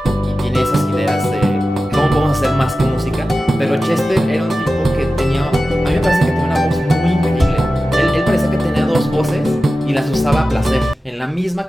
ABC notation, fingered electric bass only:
X:1
M:4/4
L:1/16
Q:1/4=88
K:G
V:1 name="Fingered electric bass" clef=bass
G,,,4 G,,4 G,,3 D,, G,,,4 | A,,,4 A,,4 A,,3 E,, =F,,,4 | E,,,4 E,,4 E,,3 B,,, C,,4 | D,,4 D,4 D,3 A,,, B,,,4 |]